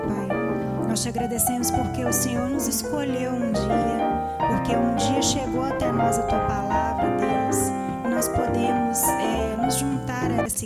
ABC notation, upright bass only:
X:1
M:4/4
L:1/8
Q:"Swing" 1/4=206
K:G
V:1 name="Upright bass" clef=bass
=F,,,3 C,, C,,4 | E,,4 B,,,4 | G,,,4 B,,,4 | [K:Cm] C,,2 D,, z E,,2 C,,2 |
B,,,2 A,,, z G,,,2 =E,,,2 | F,,,2 G,,,2 (3C,, A,,, F,,, E,,2 | B,, z A,,2 G,,2 F,, z | E,, z G,,2 F,,2 E,,2 |
D,, z C,,2 =B,,,2 =A,,,2 |]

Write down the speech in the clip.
Pai. Nós te agradecemos porque o Senhor nos escolheu um dia porque um dia chegou até nós a tua palavra, Deus, e nós podemos é, nos juntar a essa